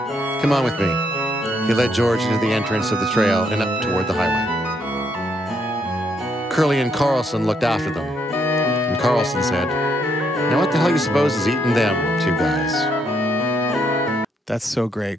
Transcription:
Already playing: B2 F#5
0.06 G#3 G#4 C#5
0.10 C#3 E5 C#6
0.44 D#3 D#6
0.63 F#6
0.78 E3 C#5 E6
1.12 C#3
1.41 A3 F#4 C#5
1.45 A2 F#6
1.79 F#2
2.10 B2 F#4 B4 D#5 B5
2.45 C#3 C#6
2.64 E6
2.79 B2 F#5 D#6
3.13 A2
3.42 G#2 G#3 E4 B4 E5
3.47 E6
3.80 B2 G#5
4.10 A2 F#4 A4 F#5 A5
4.47 E2 B5
4.65 D#6
4.81 C#2 E5 C#6
5.15 F#2 A5
5.46 A#2 E4 F#4 D#5 G#5
5.84 F#2 C#5
6.18 B2 D#4 F#4 D#5 F#5
6.56 C#3
6.90 D#3 D#5
7.26 E3 E5
7.61 D#3 F#4
7.96 C#3
8.16 B4
8.29 D#3 B3 F#4 D#5
8.66 B2
9.00 C#3 G#4 C#5
9.18 D#5
9.35 B2 B4
9.53 C#5
9.68 C#3 F#4 B4
10.03 D#3 A4
10.20 C#5
10.34 D3 G#3 B3 D4 E4 B4
10.38 D3
10.54 C#5
10.70 B2 B4
10.88 G#4
11.04 G#2 E4 A4
11.38 B2 G#4
11.67 A3 C#4 E4 A4
11.71 C#3 F#4
12.05 E3 E4
12.36 D#3 B3 D#4 F#5
12.57 G#5
12.72 C#3 F#5
12.91 E5
13.06 A2 F#4 D#5
13.40 B2
13.68 A3 C#4 E4
13.73 C#3 E4 B4
14.06 A2 A4

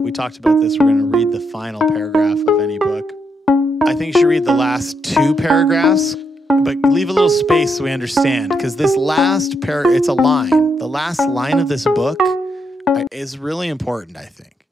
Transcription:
Already playing: C#4
0.46 D#4
0.80 C#4
1.14 F4
1.81 D#4
2.15 D#4
2.48 G#4
2.81 G4
3.48 C#4
3.81 D#4
4.15 F4
4.49 C#4
5.16 D#4
5.50 C#4
5.84 D#4
6.50 C#4
6.84 C#4
7.17 G#4
7.50 F4
8.17 C#4
8.51 F4
8.84 G4
9.18 C#4
9.85 F4
10.19 C4
10.52 D#4
11.19 C#4
11.52 C#4
11.86 G#4
12.20 F#4
12.87 C#4

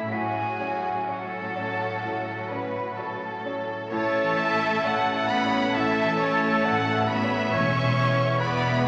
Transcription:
Already playing: E3 A3 C#4 E4 A4 E5
0.11 A2 F#3 C#4 F#4 G#4 G#5
0.60 C#4 C#5
1.07 F#4 A4 C#5 F#5
1.55 C#4 C#5
2.03 A2
2.51 C#4 B4 C#5
2.98 F#4 A4 C#5
3.45 C#4 C#5
3.92 A1 A2 A3 C#4 A4 C#5 A5
4.23 E3
4.37 C#4 E4 E5
4.54 E4
4.83 A1 C#5 F#5
5.15 E5
5.28 B3 C#4 E4 B4 B5
5.45 C#5
5.73 A1 A2 A3 A4 E5 A5
6.04 E3
6.19 C#4 E4 C#5
6.34 E4
6.63 A1 C#5 F#5
6.94 E5
7.08 B3 C#4 E4 B4 E5 B5
7.24 C#5
7.52 E1 E2 G#3 B3 C#4 E4 C#5 C#6
7.82 B2
7.98 G#3 E4
8.11 E4
8.39 E1 B3 B4 D5 B5
8.69 E5

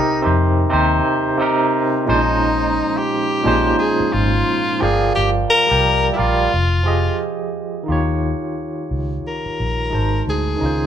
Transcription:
Already playing: C3 C4 D#4 G4 A#4
0.21 C3 C4 D#4 G4
0.26 F2 C5
0.69 C3 C4 D#4 G4
0.73 D#2 C5
1.38 C3 C4 D#4 G4
1.42 A#4
2.06 A#1 A#2 F3 G#3 C#4 D#4 C5
2.97 G4
3.43 A#1 A#2 F3 G#3 C#4 D#4 C5
3.79 G#4
4.00 muted fingered electric bass stroke
4.12 G#1 F4
4.80 G1 F3 G#4 A#4 D5 G5
4.84 F5
5.15 G1 G4
5.50 A#4
5.67 G3 G4 A#4 D5
5.71 C2 G5
6.13 G3 E4 G4
6.17 A#1 F4 A#4 D5 F5
6.54 F1
6.83 F3 F4 G4 G#4
6.87 D#5
7.83 D#3 D#4
7.88 D#2 F4 G4 C#5
8.91 C#2
9.27 A#4
9.46 muted fingered electric bass stroke
9.60 A#1
9.90 G#1 G#3 D#4 F#4 A5
9.95 C5
10.27 D2 G#4
10.56 D#3 C#4
10.61 C#2 D#4 F4
10.65 C5

